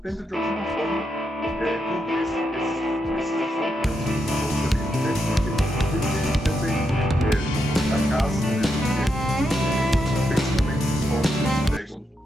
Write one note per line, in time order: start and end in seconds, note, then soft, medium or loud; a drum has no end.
0.33 0.76 D3 medium
0.33 0.56 A3 medium
0.33 0.55 D4 medium
0.33 0.55 E4 medium
0.56 0.76 A3 soft
0.56 0.77 D4 soft
0.56 0.78 E4 medium
0.77 1.21 D3 medium
0.77 0.99 A3 medium
0.77 0.99 D4 medium
0.77 0.99 E4 medium
0.99 1.43 A3 soft
0.99 1.42 D4 medium
0.99 1.42 E4 soft
1.42 1.64 A3 soft
1.42 1.64 D4 medium
1.42 1.66 E4 medium
1.64 2.07 D3 medium
1.64 2.08 A3 medium
1.64 2.08 D4 medium
1.64 2.09 E4 medium
2.08 2.51 C3 medium
2.08 2.52 E3 medium
2.08 2.31 G3 medium
2.08 2.30 C4 medium
2.08 2.30 E4 medium
2.31 2.52 G3 soft
2.31 2.52 C4 medium
2.31 2.53 E4 medium
2.52 2.96 C3 medium
2.52 3.38 E3 medium
2.52 2.75 G3 medium
2.52 2.74 C4 medium
2.52 2.74 E4 medium
2.74 3.18 G3 soft
2.74 3.17 C4 soft
2.74 3.17 E4 medium
3.18 3.38 G3 medium
3.18 3.39 C4 medium
3.18 3.40 E4 medium
3.39 3.60 E3 medium
3.39 3.61 G3 medium
3.39 3.61 C4 medium
3.39 3.61 E4 medium
3.62 3.83 D3 medium
3.62 3.83 A3 medium
3.62 3.85 D4 medium
3.62 3.85 E4 medium
3.84 4.01 D2 medium
3.84 4.26 D3 medium
3.84 4.06 A3 medium
3.84 4.06 D4 medium
3.84 4.04 E4 medium
3.84 kick medium
3.84 open hi-hat medium
4.05 4.23 D2 medium
4.05 4.26 A3 soft
4.05 4.28 D4 medium
4.05 4.28 E4 medium
4.05 open hi-hat soft
4.27 4.45 D2 medium
4.27 4.71 D3 medium
4.27 4.50 A3 medium
4.27 4.51 D4 medium
4.27 4.49 E4 medium
4.27 open hi-hat medium
4.50 4.67 D2 medium
4.50 4.93 A3 soft
4.50 4.93 D4 soft
4.50 4.91 E4 medium
4.50 open hi-hat soft
4.72 4.89 C2 medium
4.72 kick loud
4.72 open hi-hat medium
4.92 5.10 C3 medium
4.92 5.15 A3 medium
4.92 5.16 D4 medium
4.92 5.16 E4 medium
4.92 open hi-hat soft
5.15 5.49 A1 medium
5.15 5.58 D3 medium
5.15 5.58 A3 medium
5.15 5.60 D4 medium
5.15 5.59 E4 medium
5.15 open hi-hat medium
5.37 kick medium
5.37 open hi-hat soft
5.58 5.76 G1 medium
5.58 6.00 G2 medium
5.58 6.01 D3 medium
5.58 5.81 G3 medium
5.58 5.81 B3 medium
5.58 5.80 D4 medium
5.58 5.80 G4 medium
5.58 kick medium
5.58 open hi-hat medium
5.81 5.98 G1 medium
5.81 6.01 G3 soft
5.81 6.01 B3 soft
5.81 6.02 D4 medium
5.81 6.03 G4 medium
5.81 kick medium
5.81 open hi-hat soft
6.02 6.36 D2 medium
6.02 6.46 G2 medium
6.02 6.46 D3 medium
6.02 6.25 G3 medium
6.02 6.24 B3 medium
6.02 6.23 D4 medium
6.02 6.22 G4 medium
6.02 open hi-hat medium
6.24 6.68 G3 medium
6.24 6.68 B3 soft
6.24 6.67 D4 medium
6.24 6.67 G4 medium
6.24 open hi-hat soft
6.35 kick medium
6.45 6.63 G1 medium
6.45 kick medium
6.45 open hi-hat medium
6.68 6.85 D2 medium
6.68 6.89 G3 soft
6.68 6.90 B3 medium
6.68 6.90 D4 medium
6.68 6.92 G4 medium
6.68 open hi-hat soft
6.89 7.06 G1 medium
6.89 7.32 G3 medium
6.89 7.32 B3 medium
6.89 7.33 D4 medium
6.89 7.33 G4 medium
6.89 high tom soft
7.11 7.28 G1 medium
7.11 mid tom medium
7.21 floor tom medium
7.32 7.53 D2 medium
7.32 7.99 D3 medium
7.32 kick loud
7.32 crash medium
7.54 7.75 D2 medium
7.54 8.20 A3 medium
7.54 open hi-hat soft
7.75 7.97 D2 medium
7.75 8.19 A3 medium
7.75 8.42 D4 medium
7.75 snare medium
7.75 open hi-hat medium
7.98 8.19 D2 medium
7.98 8.63 D3 medium
7.98 open hi-hat soft
8.17 8.41 D2 medium
8.17 8.40 G3 medium
8.17 9.07 A3 medium
8.17 kick loud
8.17 open hi-hat medium
8.39 8.62 A2 medium
8.39 8.83 A3 medium
8.39 open hi-hat soft
8.43 8.85 D4 medium
8.63 8.84 D2 medium
8.63 9.07 D3 medium
8.63 snare medium
8.63 open hi-hat medium
8.81 9.05 B1 medium
8.81 9.05 B3 medium
8.81 open hi-hat soft
8.86 9.07 D4 medium
9.03 9.27 C2 medium
9.03 10.15 C3 medium
9.03 9.48 C4 medium
9.03 kick loud
9.07 open hi-hat medium
9.28 9.49 C2 medium
9.28 9.94 G3 medium
9.28 open hi-hat soft
9.46 10.35 E4 medium
9.50 9.71 C2 medium
9.50 10.14 C4 medium
9.50 snare medium
9.50 open hi-hat medium
9.72 9.92 C2 medium
9.72 10.36 E3 medium
9.72 open hi-hat soft
9.93 10.14 C2 medium
9.93 10.59 G3 medium
9.93 kick loud
9.93 open hi-hat medium
10.05 snare soft
10.15 10.36 C2 medium
10.15 10.59 C4 medium
10.15 open hi-hat soft
10.36 10.57 C2 medium
10.36 10.58 E3 medium
10.36 snare medium
10.36 open hi-hat medium
10.58 10.79 D2 medium
10.58 10.79 D3 medium
10.58 kick medium
10.58 open hi-hat soft
10.80 11.00 D2 medium
10.80 11.44 D3 medium
10.80 open hi-hat medium
11.01 11.22 D2 medium
11.01 11.66 A3 medium
11.01 open hi-hat soft
11.23 11.44 D2 medium
11.23 11.77 D4 medium
11.23 snare medium
11.23 open hi-hat medium
11.45 11.66 D2 medium
11.45 11.77 D3 medium
11.45 11.65 C4 medium
11.45 open hi-hat soft
11.67 11.77 D2 medium
11.67 11.77 A3 medium
11.67 11.77 D4 loud
11.67 kick loud
11.67 open hi-hat medium